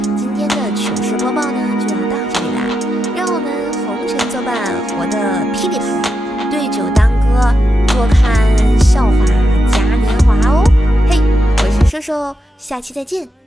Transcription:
0.00 3.23 G#3 medium
0.00 3.23 B3 medium
0.00 3.23 D#4 medium
0.00 3.23 F#4 medium
0.00 3.23 A#4 medium
0.00 5.08 A#4 loud
0.00 3.23 F#5 medium
0.00 closed hi-hat medium
0.50 clap loud
0.50 closed hi-hat medium
0.96 closed hi-hat medium
1.19 closed hi-hat medium
1.42 closed hi-hat medium
1.88 closed hi-hat medium
2.35 clap loud
2.35 closed hi-hat medium
2.81 closed hi-hat medium
3.04 closed hi-hat medium
3.27 6.93 G#3 medium
3.27 6.93 A#3 medium
3.27 6.93 C#4 medium
3.27 6.93 F4 medium
3.27 5.10 A#4 medium
3.27 6.93 G#5 medium
3.27 closed hi-hat medium
3.73 closed hi-hat medium
4.19 clap loud
4.19 closed hi-hat medium
4.66 closed hi-hat medium
4.89 closed hi-hat medium
5.12 6.94 G#4 medium
5.12 closed hi-hat medium
5.58 closed hi-hat medium
5.81 open hi-hat soft
6.04 clap loud
6.04 closed hi-hat medium
6.96 8.08 G#1 loud
6.96 11.91 G#3 medium
6.96 10.62 B3 medium
6.96 10.62 D#4 medium
6.96 10.62 F#4 medium
6.96 11.91 A#4 medium
6.96 10.62 F#5 medium
6.96 kick loud
6.96 closed hi-hat medium
7.42 closed hi-hat medium
7.88 clap loud
7.88 closed hi-hat medium
8.12 8.34 G#1 loud
8.12 kick loud
8.35 8.79 G#1 loud
8.35 closed hi-hat medium
8.58 closed hi-hat medium
8.81 10.15 G#1 loud
8.81 kick loud
8.81 closed hi-hat medium
9.27 closed hi-hat medium
9.73 clap loud
9.73 closed hi-hat medium
10.19 10.64 G#1 loud
10.19 kick medium
10.19 closed hi-hat medium
10.43 closed hi-hat medium
10.65 11.77 G#1 loud
10.65 11.91 A#3 medium
10.65 11.91 C#4 medium
10.65 11.91 F4 medium
10.65 11.91 G#5 medium
10.65 kick loud
10.65 closed hi-hat medium
11.12 closed hi-hat medium
11.58 clap loud
11.58 closed hi-hat medium
11.81 11.91 G#1 loud
11.81 kick loud

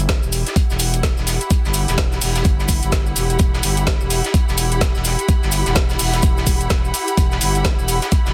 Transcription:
0.00 0.21 G1 loud
0.00 8.33 E4 medium
0.00 8.33 G4 medium
0.09 kick loud
0.09 snare loud
0.09 closed hi-hat medium
0.09 cabasa soft
0.23 0.44 E1 medium
0.23 cabasa soft
0.32 closed hi-hat medium
0.32 open hi-hat medium
0.32 cabasa medium
0.47 snare soft
0.47 closed hi-hat medium
0.47 cabasa soft
0.56 8.33 F#5 medium
0.56 kick loud
0.56 closed hi-hat medium
0.56 cabasa soft
0.70 1.15 E1 medium
0.70 snare soft
0.70 cabasa soft
0.79 closed hi-hat medium
0.79 open hi-hat loud
0.79 cabasa loud
0.94 closed hi-hat medium
0.94 cabasa soft
1.03 kick loud
1.03 snare loud
1.03 closed hi-hat medium
1.03 cabasa medium
1.17 1.39 E1 loud
1.17 snare soft
1.17 cabasa soft
1.24 8.33 B5 medium
1.24 snare medium
1.24 closed hi-hat medium
1.24 open hi-hat medium
1.24 cabasa loud
1.41 closed hi-hat medium
1.41 cabasa soft
1.50 kick loud
1.50 closed hi-hat medium
1.50 cabasa medium
1.65 1.86 G1 loud
1.65 snare soft
1.65 cabasa soft
1.74 closed hi-hat medium
1.74 open hi-hat loud
1.74 cabasa medium
1.88 2.20 E1 loud
1.88 snare medium
1.88 closed hi-hat medium
1.88 cabasa soft
1.98 kick loud
1.98 snare loud
1.98 closed hi-hat medium
1.98 cabasa medium
2.12 snare medium
2.12 cabasa soft
2.21 2.43 E1 medium
2.21 open hi-hat loud
2.21 open hi-hat medium
2.21 cabasa medium
2.35 snare soft
2.35 closed hi-hat medium
2.35 cabasa soft
2.44 2.80 G1 loud
2.44 kick loud
2.44 closed hi-hat medium
2.44 cabasa soft
2.59 snare soft
2.59 cabasa soft
2.68 kick medium
2.68 closed hi-hat medium
2.68 open hi-hat loud
2.68 cabasa loud
2.82 3.14 G1 medium
2.82 closed hi-hat medium
2.82 cabasa soft
2.92 kick loud
2.92 snare loud
2.92 closed hi-hat medium
2.92 cabasa medium
3.06 cabasa soft
3.16 3.38 E1 loud
3.16 closed hi-hat medium
3.16 open hi-hat loud
3.16 cabasa loud
3.30 closed hi-hat medium
3.30 cabasa soft
3.39 3.62 E1 loud
3.39 kick loud
3.39 closed hi-hat medium
3.39 cabasa medium
3.53 snare soft
3.53 cabasa soft
3.63 3.99 G1 medium
3.63 closed hi-hat medium
3.63 open hi-hat loud
3.63 cabasa loud
3.77 closed hi-hat medium
3.77 cabasa soft
3.87 kick loud
3.87 snare loud
3.87 closed hi-hat medium
3.87 cabasa medium
4.01 4.22 E1 loud
4.01 cabasa soft
4.10 closed hi-hat medium
4.10 open hi-hat loud
4.10 cabasa medium
4.24 snare soft
4.24 closed hi-hat soft
4.24 cabasa soft
4.34 kick loud
4.34 closed hi-hat medium
4.34 cabasa medium
4.48 4.93 E1 loud
4.48 snare soft
4.48 cabasa soft
4.58 closed hi-hat medium
4.58 open hi-hat loud
4.58 cabasa medium
4.72 closed hi-hat medium
4.72 cabasa soft
4.81 kick loud
4.81 snare loud
4.81 closed hi-hat medium
4.81 cabasa medium
4.95 5.17 E1 loud
4.95 snare soft
4.95 cabasa soft
5.04 snare soft
5.04 closed hi-hat medium
5.04 open hi-hat loud
5.04 cabasa loud
5.19 closed hi-hat medium
5.19 cabasa soft
5.28 kick loud
5.28 closed hi-hat medium
5.28 cabasa medium
5.43 5.64 G1 medium
5.43 snare soft
5.43 cabasa soft
5.52 closed hi-hat medium
5.52 open hi-hat loud
5.52 cabasa loud
5.66 5.98 E1 loud
5.66 snare medium
5.66 closed hi-hat soft
5.66 cabasa soft
5.75 kick loud
5.75 snare loud
5.75 closed hi-hat medium
5.75 cabasa medium
5.89 snare soft
5.89 cabasa soft
5.99 6.21 E1 medium
5.99 open hi-hat loud
5.99 open hi-hat medium
5.99 cabasa loud
6.13 snare soft
6.13 closed hi-hat medium
6.13 cabasa soft
6.22 6.45 E1 medium
6.22 kick loud
6.22 closed hi-hat medium
6.22 cabasa medium
6.37 snare soft
6.37 cabasa soft
6.47 6.69 E1 medium
6.47 kick medium
6.47 closed hi-hat medium
6.47 open hi-hat loud
6.47 cabasa medium
6.61 closed hi-hat soft
6.61 cabasa soft
6.70 6.92 E1 loud
6.70 kick loud
6.70 snare loud
6.70 closed hi-hat medium
6.70 cabasa soft
6.85 cabasa soft
6.94 closed hi-hat medium
6.94 open hi-hat loud
6.94 cabasa medium
7.07 closed hi-hat medium
7.07 cabasa soft
7.17 7.40 E1 loud
7.17 kick loud
7.17 closed hi-hat medium
7.17 cabasa soft
7.31 snare soft
7.31 cabasa soft
7.41 7.76 G1 medium
7.41 closed hi-hat medium
7.41 open hi-hat loud
7.41 cabasa medium
7.55 closed hi-hat soft
7.55 cabasa soft
7.64 kick loud
7.64 snare loud
7.64 closed hi-hat medium
7.64 cabasa soft
7.79 8.00 E1 medium
7.79 cabasa soft
7.88 closed hi-hat medium
7.88 open hi-hat medium
7.88 cabasa loud
8.02 snare medium
8.02 closed hi-hat medium
8.02 cabasa soft
8.12 kick loud
8.12 closed hi-hat medium
8.12 cabasa soft
8.26 8.33 E1 loud
8.26 snare soft
8.26 cabasa soft

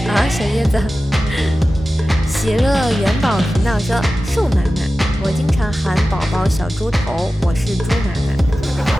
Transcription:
0.00 0.39 A#1 medium
0.06 cross-stick medium
0.06 closed hi-hat soft
0.17 kick medium
0.17 clap loud
0.17 closed hi-hat medium
0.30 closed hi-hat soft
0.41 1.35 C#2 medium
0.41 open hi-hat medium
0.65 kick loud
0.65 closed hi-hat medium
0.78 cross-stick medium
0.78 closed hi-hat soft
0.89 open hi-hat loud
1.13 kick loud
1.13 clap loud
1.13 closed hi-hat medium
1.27 closed hi-hat medium
1.38 2.32 D#2 medium
1.38 open hi-hat medium
1.62 kick loud
1.62 closed hi-hat medium
1.75 closed hi-hat medium
1.86 open hi-hat loud
1.99 cross-stick medium
1.99 closed hi-hat soft
2.10 kick loud
2.10 clap loud
2.10 closed hi-hat medium
2.23 closed hi-hat medium
2.34 3.53 G#1 medium
2.34 clap medium
2.34 open hi-hat medium
2.48 cross-stick medium
2.48 closed hi-hat soft
2.58 kick loud
2.58 snare medium
2.58 closed hi-hat medium
2.72 snare medium
2.72 closed hi-hat medium
2.83 open hi-hat loud
2.91 snare medium
2.96 closed hi-hat soft
3.07 kick loud
3.07 snare medium
3.07 clap loud
3.07 closed hi-hat medium
3.20 snare medium
3.20 closed hi-hat medium
3.31 open hi-hat medium
3.39 snare loud
3.44 closed hi-hat soft
3.55 4.26 A#1 medium
3.55 kick loud
3.55 closed hi-hat medium
3.55 crash medium
3.68 closed hi-hat medium
3.79 open hi-hat loud
3.93 cross-stick medium
3.93 closed hi-hat soft
4.03 kick loud
4.03 clap loud
4.03 closed hi-hat medium
4.17 closed hi-hat medium
4.28 5.23 C#2 medium
4.28 open hi-hat medium
4.52 kick loud
4.52 closed hi-hat medium
4.65 cross-stick medium
4.65 closed hi-hat medium
4.76 open hi-hat loud
5.00 kick loud
5.00 clap loud
5.00 closed hi-hat medium
5.14 closed hi-hat medium
5.25 6.19 D#2 medium
5.25 open hi-hat medium
5.49 kick loud
5.49 closed hi-hat medium
5.62 closed hi-hat medium
5.73 open hi-hat loud
5.86 cross-stick medium
5.86 closed hi-hat soft
5.97 kick loud
5.97 clap loud
5.97 closed hi-hat medium
6.10 closed hi-hat medium
6.21 7.40 G#1 medium
6.21 clap medium
6.21 open hi-hat medium
6.35 cross-stick medium
6.35 closed hi-hat soft
6.46 kick loud
6.46 closed hi-hat medium
6.59 closed hi-hat medium
6.70 open hi-hat loud
6.83 closed hi-hat soft
6.94 kick loud
6.94 clap loud
6.94 closed hi-hat medium
7.07 closed hi-hat medium
7.18 open hi-hat loud
7.42 8.13 A#1 medium
7.42 kick loud
7.42 closed hi-hat medium
7.56 closed hi-hat medium
7.67 open hi-hat loud
7.80 cross-stick medium
7.80 closed hi-hat soft
7.90 kick loud
7.90 clap loud
7.90 closed hi-hat medium
8.04 closed hi-hat soft
8.15 8.98 C#2 medium
8.15 open hi-hat medium
8.39 kick loud
8.39 closed hi-hat medium
8.52 cross-stick medium
8.52 closed hi-hat soft
8.63 open hi-hat loud
8.87 kick loud
8.87 clap loud
8.87 closed hi-hat medium

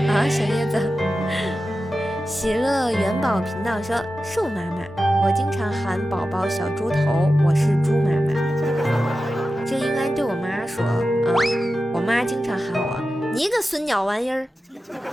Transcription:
0.00 0.97 G2 soft
0.00 1.01 D3 soft
0.00 1.01 A#3 soft
0.00 0.22 D4 soft
0.00 0.48 G4 soft
0.00 1.91 D5 medium
0.00 0.98 G5 medium
0.24 0.73 D4 soft
0.49 1.01 G4 soft
0.49 1.01 A#4 soft
0.74 1.20 D4 soft
0.98 2.92 F#2 soft
0.98 2.92 C5 medium
1.21 2.17 D4 soft
1.45 1.91 A4 soft
1.67 3.18 A3 soft
1.92 2.41 A4 soft
1.92 5.82 D5 medium
2.18 2.67 D4 soft
2.43 3.41 A4 soft
2.68 4.16 D4 soft
2.93 5.02 F#2 soft
2.93 5.02 C5 medium
3.19 3.67 A3 soft
3.42 3.91 A4 soft
3.68 5.02 A3 soft
3.92 4.42 A4 soft
4.17 4.70 D4 soft
4.43 5.01 A4 soft
4.71 5.21 D4 soft
4.97 8.87 G2 soft
4.97 8.88 G5 medium
5.22 6.17 D4 soft
5.48 5.94 G4 soft
5.71 7.59 A#3 soft
5.95 6.41 G4 soft
6.18 6.65 D4 soft
6.42 7.37 G4 soft
6.42 6.89 D5 medium
6.66 7.13 D4 soft
6.90 8.88 D3 soft
6.90 9.80 D5 medium
7.14 8.11 D4 soft
7.39 7.85 G4 soft
7.60 9.56 A#3 soft
7.86 8.35 G4 soft
8.12 8.61 D4 soft
8.35 9.33 G4 soft
8.35 10.76 A#4 medium
8.62 9.08 D4 soft
8.84 10.77 A#2 soft
8.84 10.47 C5 medium
9.10 10.05 D4 soft
9.35 9.81 G4 soft
9.57 10.99 A#3 soft
9.81 10.27 G4 soft
9.81 12.77 D5 medium
10.06 10.52 D4 soft
10.29 11.24 G4 soft
10.53 11.95 D4 soft
10.78 12.78 A#2 soft
10.78 12.77 A#4 medium
11.00 11.49 A#3 soft
11.25 11.73 G4 soft
11.50 12.78 A#3 soft
11.74 12.21 G4 soft
11.96 12.47 D4 soft
12.23 12.77 G4 soft
12.48 12.77 D4 soft
12.74 13.38 C3 soft
12.74 13.38 D#5 medium
12.98 13.38 D#4 soft
13.22 13.38 A4 soft

